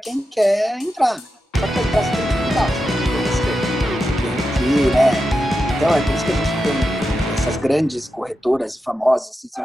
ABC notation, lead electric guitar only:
X:1
M:4/4
L:1/16
Q:1/4=160
K:E
V:1 name="Lead electric guitar"
z16 | B4 f2 e4 d2 c2 B2- | B8- B2 z6 | c4 f2 e2 g3 g f2 e2- |
e8- e2 z6 | z16 |]